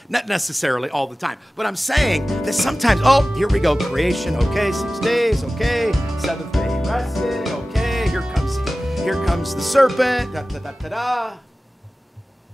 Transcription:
1.97 fingered electric bass G1, grand piano F#3 A3 B3 D4, kick, closed hi-hat, muted conga
2.28 grand piano G3 A3 B3 D4, closed hi-hat, muted conga
2.43 muted fingered electric bass stroke, closed hi-hat
2.58 cross-stick, closed hi-hat, high conga
2.73 muted fingered electric bass stroke, closed hi-hat
2.89 fingered electric bass A1, tenor saxophone G4, kick, closed hi-hat
3.03 cross-stick, closed hi-hat, low conga
3.19 kick, closed hi-hat, muted conga
3.34 closed hi-hat
3.49 fingered electric bass B1, tenor saxophone A4, kick, closed hi-hat
3.65 closed hi-hat
3.79 muted fingered electric bass stroke, cross-stick, closed hi-hat, high conga
3.84 tenor saxophone B4
3.96 fingered electric bass B1, closed hi-hat
4.10 grand piano F#3 A3 B3 D4, closed hi-hat, high conga
4.26 fingered electric bass D#2, closed hi-hat
4.40 fingered electric bass D2, grand piano G3 A3 C4 E4, kick, closed hi-hat, muted conga
4.44 tenor saxophone G4
4.56 closed hi-hat
4.71 grand piano F#3 A3 C4 E4, closed hi-hat, muted conga
4.77 grand piano G3
4.87 muted fingered electric bass stroke, closed hi-hat
5.01 tenor saxophone E4, cross-stick, closed hi-hat, high conga
5.17 closed hi-hat
5.32 fingered electric bass E2, tenor saxophone D4, kick, closed hi-hat
5.48 closed hi-hat, low conga
5.63 kick, closed hi-hat, muted conga
5.78 clean electric guitar B3 G4, cross-stick, closed hi-hat
5.93 fingered electric bass D2, clean electric guitar G3 E4, kick, closed hi-hat, low conga
6.08 clean electric guitar F#3 D4, closed hi-hat
6.23 cross-stick, closed hi-hat, high conga
6.39 closed hi-hat
6.53 fingered electric bass C2, grand piano G3 B3 D4 E4, kick, closed hi-hat, high conga
6.69 closed hi-hat
6.84 closed hi-hat, muted conga
6.99 closed hi-hat
7.15 grand piano G3 B3 D4 F#4, closed hi-hat, muted conga
7.31 muted fingered electric bass stroke, closed hi-hat
7.45 cross-stick, closed hi-hat, high conga
7.61 muted fingered electric bass stroke
7.76 fingered electric bass B1, tenor saxophone F#4, kick, closed hi-hat, muted conga
7.91 closed hi-hat, low conga
8.06 kick, closed hi-hat, muted conga
8.21 closed hi-hat
8.36 fingered electric bass C2, tenor saxophone G4, kick, closed hi-hat
8.52 tenor saxophone G4, closed hi-hat
8.66 tenor saxophone B4, cross-stick, closed hi-hat, high conga
8.83 fingered electric bass D2
8.97 grand piano G3 B3 D4 E4, closed hi-hat, high conga
9.12 fingered electric bass F2, tenor saxophone G4, closed hi-hat
9.27 fingered electric bass E2, grand piano G3 B3 D4 F#4, tenor saxophone G4, kick, closed hi-hat, muted conga
9.58 grand piano G3 B3 D4 A4, closed hi-hat, muted conga
9.74 muted fingered electric bass stroke, closed hi-hat
9.89 cross-stick, closed hi-hat, high conga
10.04 muted fingered electric bass stroke, closed hi-hat
10.19 fingered electric bass G2, kick, closed hi-hat, muted conga
10.35 cross-stick, closed hi-hat, low conga
10.50 kick, closed hi-hat, muted conga
10.65 clean electric guitar A4, cross-stick, closed hi-hat
10.80 fingered electric bass A2, clean electric guitar B3 G4, kick, closed hi-hat, low conga
10.95 clean electric guitar A3 F#4, closed hi-hat
11.10 clean electric guitar G3 E4, cross-stick, closed hi-hat, high conga
11.26 clean electric guitar F#3 D4, closed hi-hat
11.40 fingered electric bass F2, grand piano G3 B3 D4 F#4, closed hi-hat, high conga
11.56 closed hi-hat

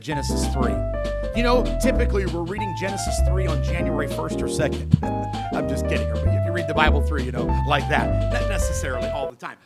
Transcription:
0.11 upright bass C2, grand piano A5, brush sweep
0.29 grand piano G3 B3 D4 E4
0.42 grand piano G5, snare, hi-hat pedal
0.54 grand piano F5
0.59 grand piano G3 B3 D4 G4 E5, snare
0.72 upright bass G1, brush sweep
0.94 grand piano D5
1.04 snare, hi-hat pedal
1.23 grand piano C5, snare
1.34 upright bass E1, grand piano E5, brush sweep
1.52 grand piano G#3 B3 D4 E4 D5
1.65 grand piano E5, snare, hi-hat pedal
1.83 grand piano G#3 B3 D4 E4
1.95 upright bass B1, grand piano B4, brush sweep
2.26 snare, hi-hat pedal
2.46 snare
2.56 upright bass A1, grand piano A5, brush sweep
2.87 grand piano G5, snare, hi-hat pedal
2.98 grand piano F5
3.06 grand piano E5, kick, snare
3.18 upright bass C2, brush sweep
3.27 grand piano C#5
3.37 grand piano D5
3.48 snare, hi-hat pedal
3.67 grand piano C5, snare
3.79 upright bass A#1, grand piano G#3 C4 C#4 F4 D#5, brush sweep
3.98 grand piano C#5
4.10 grand piano D#5, snare, hi-hat pedal
4.30 grand piano G3 A#3 C#4 F4
4.40 upright bass D#2, grand piano A#4, brush sweep
4.72 snare, hi-hat pedal
4.91 snare
5.02 upright bass G#1, grand piano G3 A#3 C4 D#4 G#5, brush sweep
5.33 grand piano G5, snare, hi-hat pedal
5.44 grand piano F5
5.51 grand piano G3 A#3 C4 D#4 D#5, muted upright bass stroke, snare
5.63 upright bass D#2, brush sweep
5.85 grand piano D5
5.95 snare, hi-hat pedal
6.14 grand piano C5, snare
6.25 upright bass G2, grand piano E5, brush sweep
6.46 grand piano D5
6.57 grand piano E5, snare, hi-hat pedal
6.75 upright bass F2, grand piano F3 A3 B3 E4
6.87 upright bass D2, grand piano B4, brush sweep
7.17 snare, hi-hat pedal
7.36 grand piano E3 G3 B3 E4, snare
7.47 upright bass C2, grand piano A5, brush sweep
7.79 grand piano G5, snare, hi-hat pedal
7.93 grand piano E3 F5
7.97 grand piano G3 B3 D4, snare
8.01 grand piano E5
8.08 upright bass G1, brush sweep
8.20 snare
8.30 grand piano D5, snare
8.40 snare, hi-hat pedal
8.59 grand piano C5, kick, ride
8.70 upright bass E1, brush sweep
8.93 grand piano E5
9.01 snare, hi-hat pedal
9.20 grand piano B4, muted upright bass stroke

